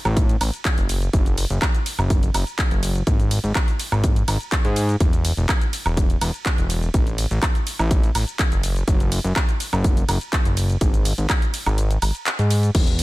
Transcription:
0.05 analog synth bass A1, closed hi-hat, high woodblock, shaker
0.17 kick, closed hi-hat, shaker
0.29 closed hi-hat, shaker
0.41 analog synth bass A1, open hi-hat, ride, high woodblock, shaker
0.54 closed hi-hat, shaker
0.65 kick, clap, closed hi-hat, shaker
0.78 analog synth bass F#1, closed hi-hat, shaker
0.89 open hi-hat, ride, shaker
1.02 closed hi-hat, shaker
1.13 analog synth bass F#1, kick, closed hi-hat, shaker
1.26 closed hi-hat, shaker
1.38 open hi-hat, ride, shaker
1.50 analog synth bass F#1, closed hi-hat, shaker
1.62 kick, clap, closed hi-hat, high woodblock, shaker
1.74 closed hi-hat, shaker
1.86 open hi-hat, ride, shaker
1.99 analog synth bass F#1, closed hi-hat, high woodblock, shaker
2.10 kick, closed hi-hat, shaker
2.23 closed hi-hat, shaker
2.34 analog synth bass F#1, open hi-hat, ride, high woodblock, shaker
2.47 closed hi-hat, shaker
2.59 kick, clap, closed hi-hat, shaker
2.71 analog synth bass F#1, closed hi-hat, shaker
2.83 open hi-hat, ride, shaker
2.95 closed hi-hat, shaker
3.07 analog synth bass G#1, kick, closed hi-hat, shaker
3.20 closed hi-hat, shaker
3.31 open hi-hat, ride, shaker
3.44 analog synth bass G#1, closed hi-hat, shaker
3.55 kick, clap, closed hi-hat, high woodblock, shaker
3.68 closed hi-hat, shaker
3.79 open hi-hat, ride, shaker
3.92 analog synth bass G#1, closed hi-hat, high woodblock, shaker
4.04 kick, closed hi-hat, shaker
4.16 closed hi-hat, shaker
4.28 analog synth bass G#1, open hi-hat, ride, high woodblock, shaker
4.41 closed hi-hat, shaker
4.52 kick, clap, closed hi-hat, shaker
4.65 analog synth bass G#2, closed hi-hat, shaker
4.76 open hi-hat, ride, shaker
4.89 closed hi-hat, shaker
5.00 analog synth bass E1, kick, closed hi-hat, shaker
5.13 closed hi-hat, shaker
5.25 open hi-hat, ride, shaker
5.37 analog synth bass E1, closed hi-hat, shaker
5.49 kick, clap, closed hi-hat, high woodblock, shaker
5.62 closed hi-hat, shaker
5.73 open hi-hat, ride, shaker
5.86 analog synth bass E1, closed hi-hat, high woodblock, shaker
5.97 kick, closed hi-hat, shaker
6.10 closed hi-hat, shaker
6.21 analog synth bass E1, open hi-hat, ride, high woodblock, shaker
6.34 closed hi-hat, shaker
6.46 kick, clap, closed hi-hat, shaker
6.58 analog synth bass E1, closed hi-hat, shaker
6.70 open hi-hat, ride, shaker
6.82 closed hi-hat, shaker
6.94 analog synth bass A1, kick, closed hi-hat, shaker
7.07 closed hi-hat, shaker
7.18 open hi-hat, ride, shaker
7.31 analog synth bass A1, closed hi-hat, shaker
7.42 kick, clap, closed hi-hat, high woodblock, shaker
7.55 closed hi-hat, shaker
7.67 open hi-hat, ride, shaker
7.79 analog synth bass A1, closed hi-hat, high woodblock, shaker
7.91 kick, closed hi-hat, shaker
8.04 closed hi-hat, shaker
8.15 analog synth bass A1, open hi-hat, ride, high woodblock, shaker
8.28 closed hi-hat, shaker
8.39 kick, clap, closed hi-hat, shaker
8.52 analog synth bass F#1, closed hi-hat, shaker
8.63 open hi-hat, ride, shaker
8.76 closed hi-hat, shaker
8.88 analog synth bass F#1, kick, closed hi-hat, shaker
9.00 closed hi-hat, shaker
9.12 open hi-hat, ride, shaker
9.24 analog synth bass F#1, closed hi-hat, shaker
9.36 kick, clap, closed hi-hat, high woodblock, shaker
9.49 closed hi-hat, shaker
9.60 open hi-hat, ride, shaker
9.73 analog synth bass F#1, closed hi-hat, high woodblock, shaker
9.84 kick, closed hi-hat, shaker
9.97 closed hi-hat, shaker
10.09 analog synth bass F#1, open hi-hat, ride, high woodblock, shaker
10.21 closed hi-hat, shaker
10.33 kick, clap, closed hi-hat, shaker
10.45 analog synth bass F#1, closed hi-hat, shaker
10.57 open hi-hat, ride, shaker
10.70 closed hi-hat, shaker
10.81 analog synth bass G#1, kick, closed hi-hat, shaker
10.94 closed hi-hat, shaker
11.05 open hi-hat, ride, shaker
11.18 analog synth bass G#1, closed hi-hat, shaker
11.30 kick, clap, closed hi-hat, high woodblock, shaker
11.42 closed hi-hat, shaker
11.54 open hi-hat, ride, shaker
11.66 analog synth bass G#1, closed hi-hat, high woodblock, shaker
11.78 closed hi-hat, shaker
11.91 closed hi-hat, shaker
12.02 analog synth bass G#1, open hi-hat, ride, high woodblock, shaker
12.15 closed hi-hat, shaker
12.26 clap, closed hi-hat, shaker
12.39 analog synth bass G#2, closed hi-hat, shaker
12.50 open hi-hat, ride, shaker
12.63 closed hi-hat, shaker
12.75 analog synth bass E1, kick, closed hi-hat, crash, shaker
12.87 closed hi-hat, shaker
12.99 open hi-hat, ride, shaker

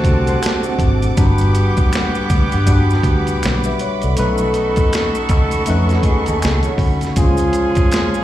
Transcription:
Already playing: horn section D3 C4 F#4, tine electric piano A3 D4 F#4 C5, string section A4 F#5 A5 D6
0.04 fingered electric bass C2, kick, closed hi-hat
0.27 clean electric guitar F#4 C5, closed hi-hat, maracas
0.43 clean electric guitar E4 A4, finger snap, snare, closed hi-hat, maracas
0.64 clean electric guitar C4 F#4, maracas
0.79 fingered electric bass G#1, kick, closed hi-hat
1.02 closed hi-hat, maracas
1.17 fingered electric bass G1, horn section D3 B3 G4, tine electric piano G3 D4 F#4 A#4, string section G3 B5, kick, closed hi-hat, maracas
1.27 tine electric piano B4
1.38 closed hi-hat, maracas
1.55 closed hi-hat, maracas
1.77 muted fingered electric bass stroke, kick, closed hi-hat, maracas
1.93 finger snap, snare, closed hi-hat, maracas
2.15 maracas
2.30 fingered electric bass D2, kick, closed hi-hat, maracas
2.52 fingered electric bass G2, closed hi-hat, maracas
2.67 tine electric piano G3 D4 F#4 B4, kick, closed hi-hat, maracas
2.90 snare, maracas
3.03 fingered electric bass D2, kick, closed hi-hat
3.27 closed hi-hat, maracas
3.43 fingered electric bass B1, finger snap, snare, closed hi-hat, maracas
3.64 tine electric piano B4 E5, maracas
3.79 tine electric piano C#5 F#5, closed hi-hat
4.02 fingered electric bass C2, tine electric piano A4 D5, closed hi-hat, maracas
4.16 fingered electric bass B1, tine electric piano A3 C#4 D#4 B4, horn section D#4 F#4 A4, string section A4 D#5 C#6, closed hi-hat, maracas
4.38 maracas
4.54 closed hi-hat, maracas
4.76 kick, closed hi-hat, maracas
4.93 finger snap, snare, closed hi-hat, maracas
5.15 maracas
5.29 fingered electric bass C#2, kick, closed hi-hat, maracas
5.51 closed hi-hat, maracas
5.66 fingered electric bass F2, tine electric piano A3 C#4 D#4 B4, closed hi-hat, maracas
5.89 clean electric guitar C#4 F#4, snare, closed hi-hat, maracas
6.03 clean electric guitar D#4 G#4, muted fingered electric bass stroke, kick, closed hi-hat
6.26 fingered electric bass D#2, clean electric guitar D#4 A4, closed hi-hat, maracas
6.42 fingered electric bass C#2, clean electric guitar D#4 G#4, finger snap, snare, closed hi-hat, maracas
6.63 clean electric guitar C#4 F#4, closed hi-hat, maracas
6.78 fingered electric bass D2, kick, open hi-hat
7.01 snare, closed hi-hat, maracas
7.16 fingered electric bass C#2, horn section F3 C#4 G#4, tine electric piano G#3 C#4 F4 C5, string section G#4 F5 G#5 C6, kick, closed hi-hat, maracas
7.37 closed hi-hat, maracas
7.53 closed hi-hat, maracas
7.75 muted fingered electric bass stroke, kick, closed hi-hat, maracas
7.91 finger snap, snare, closed hi-hat, maracas
8.14 maracas

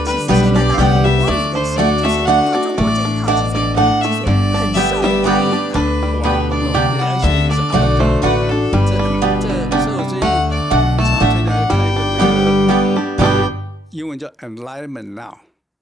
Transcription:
Already playing: upright bass D2, steel-string acoustic guitar D3, five-string banjo D4 G4
0.06 five-string banjo G3, fiddle B4
0.28 upright bass B1, steel-string acoustic guitar D3 G3 B3 G4, mandolin B3 G4 D5 G5, five-string banjo B3, fiddle B4
0.55 steel-string acoustic guitar B3 G4, five-string banjo D4, fiddle D5
0.74 upright bass C2, five-string banjo G4, fiddle F5 F#5
0.79 steel-string acoustic guitar D3 G3 B3 G4, mandolin B3 G4 D5 G5
1.04 five-string banjo G3, steel-string acoustic guitar B3 G4, fiddle E5
1.27 upright bass D2, steel-string acoustic guitar D3, five-string banjo A3, fiddle D5
1.55 five-string banjo D4, fiddle C5
1.76 steel-string acoustic guitar D3 A3 D4 F#4, mandolin A3 F#4 D5 F#5, five-string banjo D4, fiddle D5
2.03 five-string banjo A3, steel-string acoustic guitar D4 F#4, fiddle E5
2.25 steel-string acoustic guitar D3 A3 D4, mandolin A3 F#4 D5, five-string banjo D4, fiddle F#5
2.29 steel-string acoustic guitar F#4, mandolin F#5
2.53 five-string banjo D4, steel-string acoustic guitar F#4, fiddle D5
2.57 steel-string acoustic guitar D4
2.75 upright bass A1, steel-string acoustic guitar A2, five-string banjo A3, fiddle D5
3.05 five-string banjo D4
3.26 steel-string acoustic guitar B2, mandolin A3 F#4 D5 F#5, five-string banjo D4, fiddle D5
3.53 five-string banjo D3, fiddle D5
3.75 steel-string acoustic guitar A2, mandolin A3 F#4 D5 F#5, five-string banjo D4, fiddle F#5
4.02 five-string banjo A3, fiddle E5
4.25 upright bass G1, steel-string acoustic guitar G2, five-string banjo D3, fiddle D5
4.54 five-string banjo D4
4.74 steel-string acoustic guitar D3 G3 B3 G4, mandolin B3 G4 D5 G5, five-string banjo B3, fiddle E5
5.01 five-string banjo G3, steel-string acoustic guitar B3 G4, fiddle E5
5.24 steel-string acoustic guitar D3 G3 B3 G4, mandolin B3 G4 D5 G5, five-string banjo B3, fiddle D5
5.51 steel-string acoustic guitar B3 G4, five-string banjo D4
5.74 upright bass D2, steel-string acoustic guitar D3, five-string banjo D4, fiddle B4
6.03 five-string banjo G3
6.23 steel-string acoustic guitar B2, mandolin B3 G4 D5 G5, five-string banjo B3, fiddle B4
6.51 five-string banjo D4, fiddle D5
6.74 steel-string acoustic guitar C3, mandolin B3 G4 D5 G5, five-string banjo G4
6.99 five-string banjo G3, fiddle F#5
7.22 upright bass D2, five-string banjo D3, steel-string acoustic guitar D3, fiddle E5
7.49 five-string banjo D4, fiddle D5
7.72 upright bass B1, steel-string acoustic guitar D3 A3 D4 F#4, mandolin A3 F#4 D5 F#5, five-string banjo D4
7.99 five-string banjo A3, fiddle C5
8.22 upright bass A1, steel-string acoustic guitar D3 A3 D4 F#4, mandolin A3 F#4 D5 F#5, five-string banjo D4, fiddle B4
8.49 five-string banjo D4, steel-string acoustic guitar D4 F#4, fiddle A4
8.72 upright bass G1, steel-string acoustic guitar G2, five-string banjo G3, fiddle B4
8.99 five-string banjo D4
9.22 steel-string acoustic guitar B2, mandolin B3 G4 D5 G5, five-string banjo B3
9.50 five-string banjo D3
9.71 steel-string acoustic guitar C3, mandolin B3 G4 D5 G5, five-string banjo D4
9.99 five-string banjo G3
10.22 upright bass D2, steel-string acoustic guitar D3, five-string banjo A3, fiddle F#5
10.51 fiddle D5
10.70 upright bass B1, steel-string acoustic guitar B2, mandolin A3 F#4 D5 F#5, five-string banjo D4, fiddle F#5
10.99 five-string banjo A3, fiddle A5
11.20 upright bass A1, steel-string acoustic guitar A2, mandolin A3 F#4 D5 F#5, five-string banjo D4, fiddle E5
11.47 five-string banjo D4, fiddle F#5
11.70 upright bass G1, steel-string acoustic guitar G2, five-string banjo G3, fiddle G5
11.96 five-string banjo D4
12.18 steel-string acoustic guitar D3 G3 B3 G4, mandolin B3 G4 D5 G5, five-string banjo B3
12.47 five-string banjo G3
12.68 steel-string acoustic guitar D3 G3 B3 G4, mandolin B3 G4 D5 G5, five-string banjo B3
12.96 steel-string acoustic guitar B3 G4, five-string banjo D4
13.18 upright bass G1, steel-string acoustic guitar G2 B2 D3 G3 B3 G4, five-string banjo G3 B3, mandolin B3 G4 D5 G5, fiddle G5
13.24 five-string banjo D4 G4

